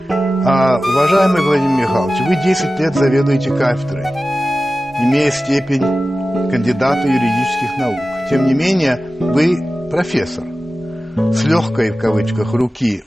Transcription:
Already playing: fm electric piano E3 E4 F#4 G4 G#4 D#5
0.10 fm electric piano F#3 F#4 G#4 A4 E5
0.83 flute D#6
1.17 fm electric piano F#3 F#4 G#4 A4 D#5
1.25 fm electric piano E5
1.37 flute C#6
1.55 flute A5
1.88 fm electric piano F#3 F#4 G#4 A4 E5
2.08 flute G#5
2.26 flute F#5
2.59 fm electric piano F#3 F#4 G#4 A4 E5
2.95 fm electric piano C#3 C#4 E4 B4 D#5
3.49 fm electric piano C#3 C#4 E4 B4 C#5
4.04 flute F#5
4.15 flute G5
4.22 flute G#5
4.93 flute G#5
5.12 flute E5
5.81 fm electric piano F#3 C#4 G#4 A4 E5
6.34 fm electric piano F#3 C#4 G#4 A4 E5
6.88 fm electric piano F#3 C#4 G#4 A4 E5, flute F#5
7.08 flute G#5
7.79 flute F#5
7.97 flute E5
8.31 fm electric piano E3 B3 F#4 G#4 C#5
8.39 fm electric piano D#5
9.20 fm electric piano E3 B3 F#4 G#4 D5
9.29 fm electric piano D#5
11.16 fm electric piano A2 A3 G#4 B4 C#5
12.06 fm electric piano A2 A3 G#4 B4 C#5

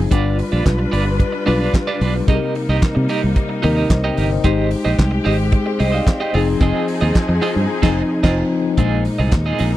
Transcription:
Already playing: tine electric piano F3 C4 D#4 G#4
0.11 fingered electric bass G1, tine electric piano G3 D4 F4 B4, string section G3 D4 F4 B4, clean electric guitar D4 F4 B4 D5, kick, closed hi-hat
0.38 muted clean electric guitar stroke, open hi-hat
0.52 fingered electric bass A#1, clean electric guitar D4 F4 B4 D5
0.65 fingered electric bass B1, muted clean electric guitar stroke, kick, snare, clap, closed hi-hat
0.79 muted clean electric guitar stroke
0.92 fingered electric bass G1, clean electric guitar D4 F4 B4 D5, open hi-hat
1.06 muted clean electric guitar stroke
1.19 muted clean electric guitar stroke, kick, closed hi-hat
1.32 muted clean electric guitar stroke
1.46 fingered electric bass B1, tine electric piano G3 D4 F4 B4, clean electric guitar D4 F4 B4 D5, open hi-hat
1.60 clean electric guitar D4 F4 B4 D5
1.74 kick, snare, clap, closed hi-hat
1.87 clean electric guitar D4 F4 B4 D5
2.01 fingered electric bass B1, clean electric guitar D4 F4 B4 D5, open hi-hat
2.15 muted clean electric guitar stroke
2.27 fingered electric bass C2, tine electric piano C3 C4 D#4 G#4, string section C3 A#3 D#4, clean electric guitar D#4 G4 A#4 D#5, kick, closed hi-hat
2.35 tine electric piano A#4
2.55 muted clean electric guitar stroke, open hi-hat
2.69 fingered electric bass C2, clean electric guitar D#4 G4 A#4 D#5
2.82 muted clean electric guitar stroke, muted fingered electric bass stroke, kick, snare, clap, closed hi-hat
2.95 fingered electric bass C3, muted clean electric guitar stroke
3.09 clean electric guitar D#4 G4 A#4 D#5, open hi-hat
3.23 fingered electric bass C2, muted clean electric guitar stroke
3.36 muted clean electric guitar stroke, kick, closed hi-hat
3.49 muted clean electric guitar stroke
3.63 fingered electric bass D#2, tine electric piano C3 C4 D#4 A#4, clean electric guitar D#4 G4 A#4 D#5, open hi-hat
3.76 clean electric guitar D#4 G4 A#4 D#5
3.90 fingered electric bass C2, tine electric piano C5 D#5, kick, snare, clap, closed hi-hat
4.04 clean electric guitar D#4 G4 A#4 D#5, tine electric piano D#5 G5
4.17 fingered electric bass G1, clean electric guitar D#4 G4 A#4 D#5, open hi-hat
4.32 tine electric piano C5 D#5
4.43 fingered electric bass G#1, string section G#3 C4 G4, tine electric piano G#3 D#4 G4 C5, clean electric guitar D#4 G4 C5 D#5, kick, closed hi-hat
4.71 muted clean electric guitar stroke, open hi-hat
4.85 fingered electric bass A#1, clean electric guitar D#4 G4 C5 D#5
4.98 fingered electric bass C2, muted clean electric guitar stroke, kick, snare, clap, closed hi-hat
5.11 muted clean electric guitar stroke
5.24 fingered electric bass G#1, clean electric guitar D#4 G4 C5 D#5, open hi-hat
5.38 muted clean electric guitar stroke
5.52 muted clean electric guitar stroke, kick, closed hi-hat
5.66 tine electric piano G#4 C5, muted clean electric guitar stroke
5.79 fingered electric bass C2, clean electric guitar D#4 G4 C5 D#5, tine electric piano C5 D#5, open hi-hat
5.92 clean electric guitar D#4 G4 C5 D#5, tine electric piano D5 F5
6.07 muted clean electric guitar stroke, kick, snare, clap, closed hi-hat
6.20 clean electric guitar D#4 G4 C5 D#5, tine electric piano D#5 G5
6.33 fingered electric bass F1, string section F3 D#4 G#4, tine electric piano F3 C4 D#4 G#4, clean electric guitar C4 F4 G#4 D#5, open hi-hat
6.48 muted clean electric guitar stroke
6.61 fingered electric bass F1, clean electric guitar C4 F4 G#4 D#5, kick, closed hi-hat
6.88 muted clean electric guitar stroke, open hi-hat
7.01 fingered electric bass D#2, clean electric guitar C4 F4 G#4 D#5
7.15 muted clean electric guitar stroke, muted fingered electric bass stroke, kick, snare, clap, closed hi-hat
7.29 fingered electric bass F2, muted clean electric guitar stroke
7.42 clean electric guitar C4 F4 G#4 D#5, open hi-hat
7.56 fingered electric bass G2, muted clean electric guitar stroke
7.82 fingered electric bass F1, tine electric piano F3 C4 D#4, clean electric guitar C4 F4 G#4 D#5, kick, snare, crash
8.23 fingered electric bass F1, tine electric piano F3 C4 D#4, clean electric guitar C4 F4 G#4 D#5, kick, snare, crash
8.77 fingered electric bass A#1, tine electric piano A#2 G#3 D4 C5, string section G#3 A#3 D#4, clean electric guitar C4 F4 G#4 D#5, kick, closed hi-hat
8.84 tine electric piano D#4
9.05 muted clean electric guitar stroke, open hi-hat
9.19 fingered electric bass C2, clean electric guitar C4 F4 G#4 D#5
9.32 fingered electric bass D#2, muted clean electric guitar stroke, kick, snare, clap, closed hi-hat
9.46 clean electric guitar C4 F4 G#4 D#5
9.59 fingered electric bass A#1, clean electric guitar C4 F4 G#4 D#5, open hi-hat
9.72 muted clean electric guitar stroke

